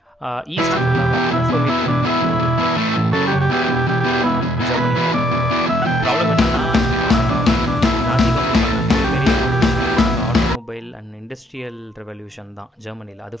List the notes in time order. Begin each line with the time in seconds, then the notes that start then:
0.58 E2 B2 E3 E4 G#4 B4
0.72 E4 F#4 G#4 B4
0.77 E2 B2 G4
0.95 E2 B2 G#3 E4 B4
1.13 E2 B2 E3
1.31 E2 B2 E4 G#4 B4
1.49 E2 B2 D4
1.68 E2 B2 E3 E4 G#4 B4
1.87 E2 B2 D4
2.04 E2 B2 E3 E4 G#4 B4
2.22 E2 B2 E4 G#4 B4
2.40 E2 B2 E4 G#4 D5
2.58 E2 B2 E3
2.75 A2 E3 A3 E4 A4 E5
2.96 A2 E3
3.12 F#2 C#3 F#3 C#4 F#4 A4 C#5
3.28 G4
3.32 F#2 C#3
3.41 G4
3.49 E2 B2 E3 B3 E4 G4 G#4
3.65 G4
3.69 E2 B2 B3 E4 G#4
3.76 G4
3.87 E2 B2 B3 E4 G4 G#4
4.01 E2 G4
4.05 B2 E3
4.12 G4
4.21 E2 B2 B3 E4 G#4
4.25 E4
4.41 E2 B2
4.57 E2 B2 B3 E4 G#4
4.61 E3
4.74 E2 B2 A#4 B4
4.94 E2 B2 E3 B3 E4 G#4
5.13 E2 B2 B3 E4 G#4 D5
5.28 E2 B2 B3 E4 G#4
5.50 E2 B2 E3
5.66 E2 B2 B3 E4 G#4 E5
5.82 E2 B2 F#5
5.87 G5
6.00 A2 A3 E4 A4
6.04 E3 A3 E5
6.20 A2 E3 D#5
6.24 E5
6.37 E2 B2 E3 B3 E4 G#4, kick, snare, open hi-hat
6.42 E4
6.54 E2 B2 B3 E4 F#4 G#4
6.59 G4
6.74 E2 B2 G#3 B3 E4, kick, snare, open hi-hat
6.91 E2 B2 E3
7.10 E2 B2 B3 E4 G#4, kick, snare, open hi-hat
7.29 E2 B2 D4
7.46 E2 B2 E3 B3 E4 G#4, kick, snare, open hi-hat
7.64 E2 B2 D4
7.82 E2 B2 E3 B3 E4 G#4, kick, snare, open hi-hat
8.01 E2 B2 B3 E4 G#4
8.18 E2 B2 B3 E4 G#4, kick, snare, open hi-hat
8.36 E2 B2 E3
8.53 A2 E3 A3 E4 A4, kick, snare, open hi-hat
8.72 A2 E3
8.90 F#2 C#3 F#3 C#4 F#4 C#5, kick, snare, open hi-hat
8.94 A4
9.04 F#2 G4
9.08 C#3
9.15 G4
9.26 E2 B2 E3 B3 E4 G4 G#4, kick, snare, open hi-hat
9.40 G4
9.44 E2 B2 B3 E4 G#4
9.52 G4
9.61 E2 B2 B3 E4 G4 G#4, kick, snare, open hi-hat
9.75 G4
9.79 E2 B2 E3
9.87 G4
9.97 E2 B2 B3 E4 G#4, kick, snare, open hi-hat
10.17 E2 B2
10.34 E2 B2 E3 B3 E4 G#4, kick, snare, open hi-hat
10.50 E2 A#4